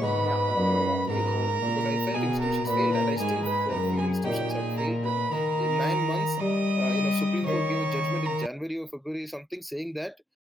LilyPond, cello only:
\new Staff \with { instrumentName = "Cello" } { \clef bass \time 4/4 \key aes \dorian \tempo 4 = 57 aes,8 ges,8 aes,8 bes,8 ces8 bes,8 aes,8 ges,8 | \key dis \phrygian ais,4 dis4 g4 dis4 | }